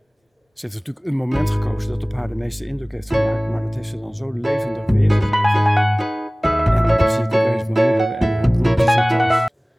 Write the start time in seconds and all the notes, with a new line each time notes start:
1.31 G#1 D#4 G#4
1.35 B4
3.10 A1 E4 A4 C#5
4.44 E4 A4 C#5
4.89 G#1
5.10 D#4 G#4 B4
5.21 G#2 D#4 G#4 B4
5.33 B5
5.44 G#5
5.54 D#4 G#4 B4
5.66 G#5
5.77 F#5
5.99 D#4 G#4 B4
6.43 D#2 D#4 G#4 B4 E5
6.53 E5
6.59 E5
6.66 A1 E5
6.77 E5
6.85 E4 A4 E5
6.89 C#5 E5
6.98 A2 E4 A4 C#5 E5
7.31 E4 A4 C#5
7.76 E4 A4 C#5
7.99 F#5
8.21 E2 E4 A4 E5
8.44 A#1
8.64 E4 A#4 C#5
8.77 A#2 E4 A#4 C#5
8.88 G#5
8.98 F#5
9.10 E4 A#4 E5
9.20 F#5
9.30 E5